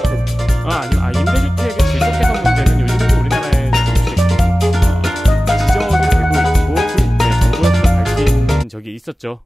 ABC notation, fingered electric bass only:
X:1
M:4/4
L:1/8
Q:"Swing 16ths" 1/4=139
K:Ebm
V:1 name="Fingered electric bass" clef=bass
B,,,4 F,, F,,3 | E,,3 B,,, B,,,4 | B,,,3 F,, F,,4 | A,,,3 E,, E,,4 |
B,,,3 F,, F,, A,,, B,,, =D,, |]